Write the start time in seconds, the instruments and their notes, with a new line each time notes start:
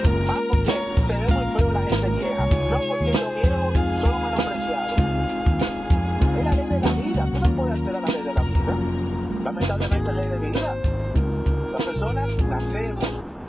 Already playing: reed electric piano G#3 A3 A#3 C#4 F4, string section A#4 A#5
0.03 fingered electric bass F#1, reed electric piano G#3 A#3 C#4 F4, alto saxophone A#4, kick, closed hi-hat, muted conga, shaker
0.23 snare, shaker
0.35 closed hi-hat, shaker
0.53 fingered electric bass G#1, kick, shaker
0.66 alto saxophone C#5, snare, closed hi-hat, high conga, shaker
0.84 shaker
0.97 fingered electric bass A#1, kick, open hi-hat, shaker
1.16 shaker
1.27 reed electric piano G#3 A#3 C#4 F4, kick, closed hi-hat, muted conga, shaker
1.31 alto saxophone F5
1.47 shaker
1.59 fingered electric bass F#1, alto saxophone A#4, kick, closed hi-hat, shaker
1.78 shaker
1.89 fingered electric bass G#1, snare, closed hi-hat, high conga, shaker
2.08 high conga, shaker
2.20 alto saxophone C#5, closed hi-hat
2.39 fingered electric bass C2, shaker
2.50 fingered electric bass C#2, reed electric piano C3 G#3 D#4 F4, string section G#4 G#5, kick, closed hi-hat, muted conga, shaker
2.69 shaker
2.82 closed hi-hat, shaker
3.01 fingered electric bass D#2, shaker
3.12 alto saxophone C5, snare, closed hi-hat, high conga, shaker
3.31 shaker
3.44 fingered electric bass F2, kick, closed hi-hat, shaker
3.63 shaker
3.73 reed electric piano G#3 C4 D#4 F4, alto saxophone F5, kick, closed hi-hat, muted conga, shaker
3.94 shaker
4.05 fingered electric bass D#2, kick, closed hi-hat, shaker
4.24 shaker
4.36 snare, closed hi-hat, high conga, shaker
4.54 high conga, shaker
4.67 open hi-hat
4.86 snare, shaker
4.96 fingered electric bass C#2, reed electric piano G#3 C4 D#4 F4, kick, closed hi-hat, muted conga, shaker
5.16 shaker
5.28 closed hi-hat, shaker
5.46 fingered electric bass D#2, kick, shaker
5.59 string section G#4 G#5, snare, closed hi-hat, high conga, shaker
5.77 shaker
5.90 fingered electric bass F2, kick, closed hi-hat, shaker
6.09 shaker
6.20 fingered electric bass C#2, reed electric piano G#3 C4 D#4 F4, kick, closed hi-hat, muted conga, shaker
6.40 fingered electric bass D#2, shaker
6.52 kick, closed hi-hat, muted conga, shaker
6.70 fingered electric bass F2, shaker
6.82 fingered electric bass D#2, reed electric piano F#3 A#3 C#4 F#4, string section F#4 F#5, snare, closed hi-hat, high conga, shaker
7.00 high conga, shaker
7.14 fingered electric bass C#2, closed hi-hat
7.32 fingered electric bass C2, snare, shaker
7.44 fingered electric bass D#2, reed electric piano F3 A#3 C#4 F4, string section A#4 A#5, kick, closed hi-hat, muted conga
7.50 reed electric piano F#3
7.75 closed hi-hat
7.94 closed hi-hat
8.06 snare, closed hi-hat, high conga
8.37 fingered electric bass F1, kick, open hi-hat
8.54 kick, closed hi-hat
8.66 reed electric piano F3 A#3 C#4 F4, muted conga
8.73 reed electric piano F#3
9.30 high conga
9.48 high conga
9.61 fingered electric bass F#1, snare
9.80 snare
9.90 fingered electric bass G#1, reed electric piano A#3 C4 D#4 F#4, alto saxophone G#4, kick, closed hi-hat
10.23 closed hi-hat
10.53 alto saxophone C5, snare, closed hi-hat
10.84 fingered electric bass G#1, kick, closed hi-hat
11.13 fingered electric bass C#2, reed electric piano G#3 C4 D#4 E4, alto saxophone A#4, kick, closed hi-hat
11.22 reed electric piano F4
11.46 fingered electric bass C#2, kick, closed hi-hat
11.77 snare, closed hi-hat
11.96 fingered electric bass C2
12.08 fingered electric bass G#1, closed hi-hat
12.28 snare
12.37 fingered electric bass A#1, reed electric piano G#3 C4 C#4 F4, alto saxophone G#4, kick, closed hi-hat
12.58 snare
12.70 closed hi-hat
12.96 alto saxophone G4
13.00 alto saxophone G#4, snare, closed hi-hat